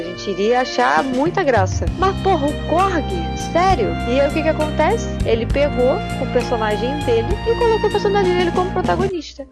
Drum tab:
CC |------------|x-----------|------------|------------|
HH |------------|--x-x-x-x-x-|x-x-x-x-x-x-|x-x-x-x-x-x-|
SD |------oo----|------r-----|------r-----|------r-----|
T1 |--------o---|------------|------------|------------|
T2 |----------o-|------------|------------|------------|
FT |-----------o|------------|------------|------------|
BD |------------|o-----------|o---------o-|o-----------|

CC |------------|
HH |x-x-x-------|
SD |------ooo-oo|
T1 |------------|
T2 |------------|
FT |------------|
BD |o-----------|